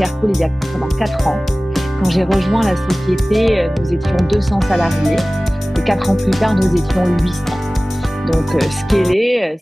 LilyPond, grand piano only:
<<
  \new Staff \with { instrumentName = "Grand piano" } { \time 4/4 \key g \major \tempo 4 = 105 << { r1 | r1 | r1 | r2 r8 d'''16 b''16 a''16 g''8 r16 | } \\ { <c' d' g' c''>4 <c' d' g' c''>4 <c' d' g' c''>4 <c' d' g' c''>4 | <c' d' g' d''>4 <c' d' g' c''>4 <c' d' g' c''>4 <c' d' g' d''>4 | <b d' g' b'>4 <b d' g' b'>4 <b d' g' d''>4 <b d' g' b'>4 | <b d' g' d''>4 <b d' g' a'>4 <b d' g' d''>4 r8 <c' e' a' c''>8 | } >> }
  \new Staff \with { instrumentName = "Grand piano" } { \clef bass \time 4/4 \key g \major c4 r2 r8 c8~ | c4 r2. | g,4. r2 r8 | g,4. r2 a,8 | }
>>